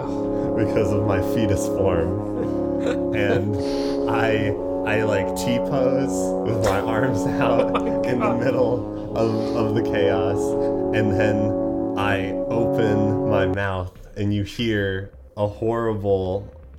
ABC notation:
X:1
M:4/4
L:1/16
Q:1/4=53
K:F#m
V:1 name="French horn"
G6 F2 ^E4 G4 | A4 B4 A6- A z | G6 F2 E4 F4 |]
V:2 name="French horn"
C6- C z C4 C4 | C8 C6- C z | C12 C4 |]
V:3 name="French horn" clef=bass
^E,6- E, z E,4 E,4 | F,8 F,6- F, z | F,12 F,4 |]
V:4 name="French horn" clef=bass
G,,8- G,,3 z ^E,,4 | F,,12 G,,4 | A,,8- A,,3 z C,4 |]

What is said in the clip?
because of my fetus form. and I I like T pose with my arms oh out in the middle of, of the chaos, and then I open my mouth and you hear a horrible